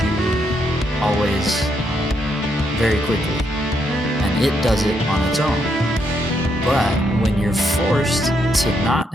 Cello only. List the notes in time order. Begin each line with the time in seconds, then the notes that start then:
Already playing: E4
0.18 F#4
0.82 B3
1.32 C4
1.48 D4
1.79 A3
3.41 A3
3.87 B3
4.35 A3
5.01 D4
5.65 E4
5.97 D4
6.30 B3
6.95 G3
7.58 D4
8.22 E4
8.55 D4
8.86 B3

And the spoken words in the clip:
you always very quickly. And it does it on its own. But when you're forced to not